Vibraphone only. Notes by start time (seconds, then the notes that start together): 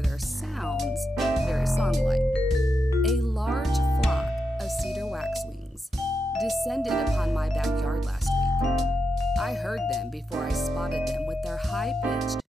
0.63 F5
0.82 D5
1.21 E5
1.40 D#5
1.77 D5
1.97 C5
2.35 A#4
2.55 A4
2.93 F4
3.69 G5
4.06 E5
4.64 E5
4.83 D#5
5.21 E5
5.98 G5
6.35 E5
6.91 E5
7.11 D#5
7.51 E5
8.26 G5
8.64 F5
9.21 F5
9.40 D#5
9.78 F5
10.54 D5
10.91 D#5
11.68 F5